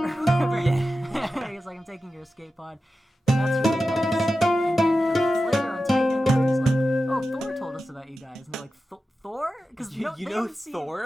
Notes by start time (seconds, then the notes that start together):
Already playing: D#4
0.10 darbuka ka
0.27 F4, darbuka dum
0.47 darbuka ka
0.66 darbuka dum
1.04 darbuka ka
1.41 darbuka tek
3.28 C4 C5, riq, darbuka dum
3.46 riq
3.64 E4 E5, riq
3.72 E4
3.80 E4
3.88 E4
3.96 E4
4.03 E4
4.12 E4
4.20 E4, riq
4.28 E4
4.41 F4 F5, riq, darbuka tek
4.78 E4 E5, riq
5.15 F4, riq
5.35 riq
5.53 C#4 C#5, riq, darbuka tek
5.89 C4 C5, riq, darbuka ka
6.10 riq, darbuka ka
6.26 C4 C5, riq, darbuka dum
6.36 A#4
6.43 C5
6.48 riq
6.66 riq, darbuka dum
7.04 darbuka ka
7.22 riq
7.39 C#5, riq
7.79 riq
8.17 riq
8.35 riq
8.54 riq, darbuka tek